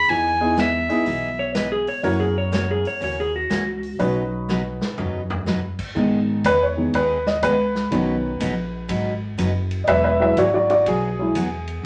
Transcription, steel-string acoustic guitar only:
0.09 0.31 E3 medium
0.09 0.31 B3 medium
0.09 0.31 D#4 medium
0.09 0.31 G#4 medium
0.57 0.69 E3 medium
0.57 0.69 B3 medium
0.57 0.69 D#4 medium
0.57 0.69 G#4 medium
1.06 1.28 E3 medium
1.06 1.28 B3 medium
1.06 1.29 D#4 medium
1.06 1.29 G#4 medium
1.55 1.67 E3 medium
1.55 1.67 B3 medium
1.55 1.67 D#4 medium
1.55 1.67 G#4 medium
2.04 2.26 C#3 medium
2.04 2.26 E3 medium
2.04 2.26 A#3 medium
2.04 2.27 C#4 medium
2.04 2.27 F#4 medium
2.52 2.64 C#3 medium
2.52 2.64 E3 medium
2.52 2.64 A#3 medium
2.52 2.64 C#4 medium
2.52 2.65 F#4 medium
3.00 3.23 C#3 medium
3.00 3.24 E3 medium
3.00 3.24 A#3 medium
3.00 3.24 C#4 medium
3.00 3.24 F#4 medium
3.50 3.62 C#3 medium
3.50 3.62 E3 medium
3.50 3.63 A#3 medium
3.50 3.63 C#4 medium
3.50 3.62 F#4 medium
3.99 4.22 B2 medium
3.99 4.22 C#3 medium
3.99 4.22 F#3 medium
3.99 4.22 B3 medium
3.99 4.22 D#4 medium
3.99 4.22 B4 medium
4.49 4.61 B2 medium
4.49 4.61 C#3 medium
4.49 4.61 F#3 medium
4.49 4.61 B3 medium
4.49 4.61 D#4 medium
4.49 4.61 B4 medium
4.98 5.20 B2 medium
4.98 5.20 C#3 medium
4.98 5.20 F#3 medium
4.98 5.21 B3 medium
4.98 5.21 D#4 medium
4.98 5.21 B4 medium
5.46 5.58 B2 medium
5.46 5.59 C#3 medium
5.46 5.59 F#3 medium
5.46 5.59 B3 medium
5.46 5.59 D#4 medium
5.46 5.59 B4 medium
5.96 6.18 D#3 medium
5.96 6.18 G#3 medium
5.96 6.18 B3 medium
5.96 6.19 D#4 medium
5.96 6.19 G#4 medium
6.44 6.56 D#3 medium
6.44 6.57 G#3 medium
6.44 6.57 B3 medium
6.44 6.57 D#4 medium
6.44 6.57 G#4 medium
6.94 7.16 D#3 medium
6.94 7.16 G#3 medium
6.94 7.16 B3 medium
6.94 7.17 D#4 medium
6.94 7.16 G#4 medium
7.43 7.55 D#3 medium
7.43 7.55 G#3 medium
7.43 7.55 B3 medium
7.43 7.55 D#4 medium
7.43 7.55 G#4 medium
7.92 8.14 B2 medium
7.92 8.14 C#3 medium
7.92 8.14 F#3 medium
7.92 8.15 B3 medium
7.92 8.15 D#4 medium
7.92 8.15 B4 medium
8.40 8.52 B2 medium
8.40 8.53 C#3 medium
8.40 8.53 F#3 medium
8.40 8.53 B3 medium
8.40 8.53 D#4 medium
8.40 8.53 B4 medium
8.88 9.12 B2 medium
8.88 9.12 C#3 medium
8.88 9.12 F#3 medium
8.88 9.12 B3 medium
8.88 9.12 D#4 medium
8.88 9.12 B4 medium
9.38 9.50 B2 medium
9.38 9.50 C#3 medium
9.38 9.50 F#3 medium
9.38 9.50 B3 medium
9.38 9.51 D#4 medium
9.38 9.51 B4 medium
9.87 10.10 E3 medium
9.87 10.10 F#3 medium
9.87 10.10 B3 medium
9.87 10.10 F#4 medium
9.87 10.11 G#4 medium
10.37 10.49 E3 medium
10.37 10.49 F#3 medium
10.37 10.49 B3 medium
10.37 10.49 F#4 medium
10.37 10.50 G#4 medium
10.86 11.09 E3 medium
10.86 11.09 F#3 medium
10.86 11.09 B3 medium
10.86 11.09 F#4 medium
10.86 11.09 G#4 medium
11.35 11.47 E3 medium
11.35 11.47 F#3 medium
11.35 11.47 B3 medium
11.35 11.48 F#4 medium
11.35 11.48 G#4 medium

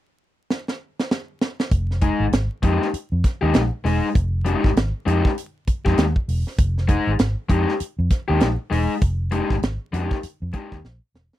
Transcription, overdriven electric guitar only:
2.02 2.24 G#3 medium
2.02 2.24 D#4 medium
2.02 2.25 G#4 medium
2.63 2.85 G#3 medium
2.63 2.85 D#4 medium
2.63 2.86 G4 medium
3.41 3.60 G#3 medium
3.41 3.60 D#4 medium
3.41 3.59 G4 medium
3.84 4.06 G#3 medium
3.84 4.07 D#4 medium
3.84 4.07 G#4 medium
4.45 4.68 G#3 medium
4.45 4.68 D#4 medium
4.45 4.69 G4 medium
5.06 5.28 G#3 medium
5.06 5.28 D#4 medium
5.06 5.29 G4 medium
5.85 6.04 G#3 medium
5.85 6.03 D#4 medium
5.85 6.03 G4 medium
6.88 7.10 G#3 medium
6.88 7.11 D#4 medium
6.88 7.11 G#4 loud
7.49 7.71 G#3 medium
7.49 7.72 D#4 medium
7.49 7.72 G4 medium
8.28 8.47 G#3 medium
8.28 8.46 D#4 medium
8.28 8.46 G4 medium
8.70 8.93 G#3 medium
8.70 8.93 D#4 medium
8.70 8.93 G#4 medium
9.31 9.53 G#3 medium
9.31 9.54 D#4 medium
9.31 9.54 G4 medium
9.93 10.15 G#3 medium
9.93 10.15 D#4 medium
9.93 10.16 G4 loud
10.53 10.75 G#3 medium
10.53 10.76 D#4 medium
10.53 10.76 G4 medium

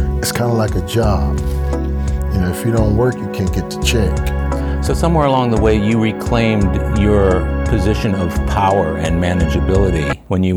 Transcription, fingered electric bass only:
0.00 0.17 C#2 medium
1.03 2.40 C#2 medium
2.77 2.96 C#2 medium
3.82 5.19 C#2 medium
5.56 5.75 C#2 medium
6.61 7.98 C#2 medium
8.35 8.54 C#2 medium
9.40 9.74 C#2 medium
9.75 9.93 B1 medium

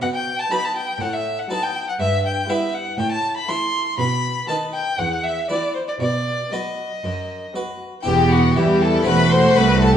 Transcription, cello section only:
0.01 0.40 B2 medium
1.00 1.40 A2 medium
1.99 2.39 G2 medium
2.98 3.38 A2 medium
3.98 4.38 B2 medium
4.98 5.39 E2 medium
6.01 6.42 B2 medium
7.04 7.45 F#2 medium
8.06 8.53 E2 medium
8.57 9.07 E3 medium
9.07 9.56 E2 medium
9.57 9.96 C2 medium

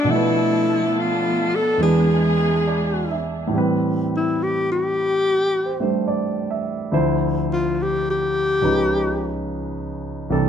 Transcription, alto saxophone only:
0.00 0.12 D4 medium
0.11 1.00 E4 medium
0.99 1.57 F4 medium
1.55 1.82 A4 medium
1.83 3.22 G#4 medium
4.17 4.45 E4 medium
4.43 4.69 G4 medium
4.72 5.97 G4 medium
7.53 7.84 F4 medium
7.82 8.08 G4 medium
8.10 9.36 G4 medium

